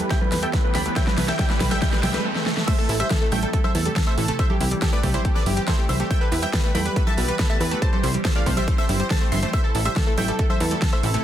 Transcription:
Already playing: riser
0.10 A3 E5 G5 G6, kick, snare, closed hi-hat
0.21 A3 B4 B5, high conga
0.32 E2 A3 B4 B5, snare, open hi-hat
0.43 A4 E5 G5 G6, closed hi-hat
0.53 A3 B4 B5, kick, snare, closed hi-hat
0.64 A3 B4 B5
0.75 D2 A4 G5 B5 B6, snare, open hi-hat
0.86 A3 B4 B5, closed hi-hat
0.96 A3 E5 G5 G6, kick, snare, closed hi-hat
1.07 A3 B4 B5, snare, high conga
1.18 C2 A3 B4 B5, snare, open hi-hat
1.28 A4 E5 G5 G6, snare, closed hi-hat
1.39 A3 E5 G5 G6, kick, snare, closed hi-hat
1.50 A3 B4 B5, snare
1.60 C2 A3 B4 B5, kick, snare, open hi-hat, high conga
1.71 A4 E5 G5 G6, snare, closed hi-hat
1.82 A3 E5 G5 G6, kick, snare, closed hi-hat
1.93 A3 B4 B5, snare
2.03 C2 A3 E5 G5 G6, snare, open hi-hat, high conga
2.14 A3 B4 B5, snare, closed hi-hat
2.25 A3
2.36 A3, snare
2.46 A3, snare
2.57 A3, snare
2.67 A3 C5 E5 E6, kick, closed hi-hat, crash
2.78 A4 A5
2.89 A1 E4 A4 A5, open hi-hat
3.00 G3 C5 E5 E6, closed hi-hat
3.10 A4 A5, kick, snare, closed hi-hat
3.21 A3 A4 A5
3.32 A1 A3 E5 G5 G6, open hi-hat, high conga
3.43 G3 A4 A5, closed hi-hat
3.53 A3 A4 A5, kick, closed hi-hat
3.64 A4 C5 E5 E6, high conga
3.75 E2 E4 A4 A5, open hi-hat
3.85 G3 A4 A5, closed hi-hat
3.96 A4 A5, kick, snare, closed hi-hat
4.07 A3 C5 E5 E6
4.18 A1 E3 A4 A5, open hi-hat
4.28 A3 A4 A5, closed hi-hat
4.39 A3 C5 E5 E6, kick, closed hi-hat
4.50 G4 A4 G5, high conga
4.60 C2 E4 G4 G5, open hi-hat
4.71 G3, closed hi-hat
4.82 G4 A4 G5, kick, snare, closed hi-hat
4.93 A3 B4 D5 D6
5.03 C2 A3 G4 G5, kick, open hi-hat, high conga
5.14 G3 E4 C5 C6, closed hi-hat
5.25 A3 G4 G5, kick, closed hi-hat
5.35 A4 B4 D5 D6, snare
5.46 G1 E4 G4 G5, open hi-hat, high conga
5.57 G3 G4 G5, closed hi-hat
5.68 E4 A4 C5 C6, kick, snare, closed hi-hat
5.78 A3 G4 G5
5.89 C2 E3 C5 E5 E6, open hi-hat, high conga
6.00 A3 G4 G5, closed hi-hat
6.10 A3 E5 G5 G6, kick, closed hi-hat
6.21 A4 B4 B5
6.32 E2 E4 B4 B5, open hi-hat
6.42 G3 E5 G5 G6, closed hi-hat
6.53 A4 B4 B5, kick, snare, closed hi-hat
6.64 A3 B4 B5
6.75 E2 A3 G5 B5 B6, open hi-hat, high conga
6.85 G3 B4 B5, closed hi-hat
6.96 A3 B4 B5, kick, closed hi-hat
7.07 A4 E5 A5 A6, high conga
7.17 B1 E4 B4 B5, open hi-hat
7.28 G3 B4 B5, closed hi-hat
7.39 A4 B4 B5, kick, snare, closed hi-hat
7.50 A3 E5 A5 A6
7.60 E2 E3 B4 B5, open hi-hat
7.71 A3 B4, closed hi-hat
7.82 A3 C5 A5 A6, kick, closed hi-hat
7.93 A4 C5 C6, high conga
8.03 C2 E4 C5 C6, open hi-hat
8.14 G3, closed hi-hat
8.25 A4 C5 C6, kick, snare, closed hi-hat
8.35 A3 D5 F5 F6
8.46 C2 A3 C5 C6, kick, open hi-hat, high conga
8.57 G3 C5 E5 E6, closed hi-hat
8.68 A3 C5 C6, kick, closed hi-hat
8.78 A4 C5 E5 E6, snare
8.89 G1 E4 C5 C6, open hi-hat, high conga
9.00 G3 C5 C6, closed hi-hat
9.10 A4 C5 A5 A6, kick, snare, closed hi-hat
9.21 A3 C5 C6
9.32 G1 E3 E5 C6 C7, open hi-hat, high conga
9.42 A3 C5 C6, closed hi-hat
9.53 A3 C5 E5 E6, kick, closed hi-hat
9.64 A4 A5
9.74 A1 E4 A4 A5, open hi-hat
9.85 G3 C5 E5 E6, closed hi-hat
9.96 A4 A5, kick, snare, closed hi-hat
10.07 A3 A4 A5
10.18 A1 A3 E5 G5 G6, open hi-hat, high conga
10.28 G3 A4 A5, closed hi-hat
10.39 A3 A4, kick, closed hi-hat
10.50 A4 C5 E5 E6, high conga
10.60 E2 E4 A4 A5, open hi-hat
10.71 G3 A4 A5, closed hi-hat
10.82 A4, kick, snare, closed hi-hat
10.93 A3 C5 E5 E6
11.03 A1 E3 A4 A5, open hi-hat
11.14 A3 A4 A5, closed hi-hat

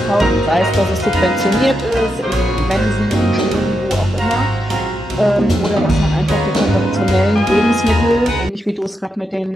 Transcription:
Already playing: G#2 A#2 F#3 A#3 C4 D#4 F4 F#4 C5
0.20 F#3 A#3 C4 D#4 F4 F#4 A#4 C5 F5 A#5, kick, crash
0.34 G#2 F#3 C4 F4
0.60 C4 F#4 A#4 C5 D#5 F5 A#5
0.73 F#2 G#2 F#3 C4 F4, kick, hi-hat pedal, ride
0.87 D#2
1.00 C2 D#4 G#4 B4 F5, ride
1.12 F2 C#3 G#3 B3 C#4 D#4 F4 B4 D#5 A#5, kick, ride
1.17 A#4
1.39 snare
1.52 C#2 C#3 B3 F4 A#4 B4 D#5 G#5, kick, hi-hat pedal, ride
1.79 ride
1.92 B1 C#3 B3 F4 G#4 D#5, kick, ride
1.97 A#4
2.22 B3 F4 G#4 C#5
2.32 A#1 C#3 B3 F4 A#4, kick, hi-hat pedal, ride
2.58 kick, ride
2.71 G#1 G#2 F#3 A#3, kick, ride
2.75 C4 D#4 F4 F#4 C5
3.11 F#1 G#2 F#3 A#3 C4 D#4 F4 F#4 A#4 D#5 F5, kick, hi-hat pedal, ride
3.38 muted upright bass stroke, snare
3.51 F1 G#2 F#3 A#3 C4 D#4 F#4 C5, kick, ride
3.55 F4
3.91 F#1 G#2 F#3 C4 F4, kick, hi-hat pedal, ride
4.17 F#4 C5 F5 A#5, ride
4.30 G#1 G#2 F#3 C4 F4, kick, ride
4.70 A#1 G#2 F#3 C4 F4 F#4 C5 F5 A#5, kick, hi-hat pedal, ride
5.09 C2 G#2 F#3 C4 F4, kick, ride
5.35 F#3 A#3 C4 D#4 F4
5.49 F2 G#2 F#3 C4 F4, snare, hi-hat pedal
5.63 snare
5.75 G#3 A#3 B3 D#4 F4, mid tom
5.88 C#2 C#3 B3 F4 A#4, kick, crash
6.28 D#2 C#3 B3 F4 G#4 A#4 B4 C#5 D#5 A#5, kick, hi-hat pedal, ride
6.54 G#3 B3 C#4 D#4 F4 B4, snare, ride
6.68 G#2 C#3 B3 F4 A#4
6.95 D#4 G#4 B4 F5
7.08 F#2 C#3 B3 F4 A#4, kick, hi-hat pedal, ride
7.35 F4 B4 D#5 G#5
7.47 C#3 G#3 A#3 B3 D#4 F4, kick, ride
7.51 A#4
7.86 D#2 C#3 B3 F4 A#4 B4 D#5 A#5, kick, hi-hat pedal, ride
8.00 C#2
8.14 B1
8.26 C#2 C#3 B3 D#4 F4 G#4 B4 F#5, kick, ride
8.30 A#4

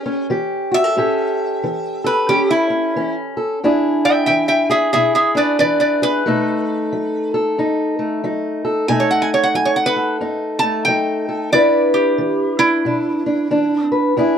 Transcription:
Already playing: E3 G4 A4
0.06 C#4
0.30 E3 G4
0.72 F#4 E5
0.84 A4
0.97 A2 C#4 G4 A4
1.64 E3
2.04 A4 B4
2.29 E3 C#4 G4
2.51 E4
2.70 C#4
2.96 E3 C#4
3.37 A4
3.64 E2 D4 E4 G#4
4.05 E5 G5
4.26 E3 E5 G5
4.48 E5 G5
4.70 G#4 E5
4.93 B2 E4 G#4 E5
5.15 G#4 E5
5.35 D4 B4 D5
5.59 E3 E4 B4 D5
5.80 B4 D5
6.02 G#4 B4
6.26 B2 A3 D#4 A4
6.93 F#3
7.34 A4
7.58 F#2 D#4
7.99 A3
8.24 F#3 D#4
8.65 A4
8.88 B2 A3 D#4 A4 G#5
9.00 C#5
9.11 F#5
9.22 G#5
9.34 C#5
9.43 F#5
9.55 F#3 G#5
9.65 C#5
9.76 F#5
9.86 B4
9.96 A4
10.21 F#2 D#4
10.59 A3 A5
10.85 F#3 D#4 G5
11.29 A4
11.52 E2 D4 E4 B4 D5
11.94 G4
12.18 E3
12.59 D4 E4
12.85 B2 D4
13.26 D4
13.51 E3 D4
13.92 B4
14.17 E2 D4 E4 G#4

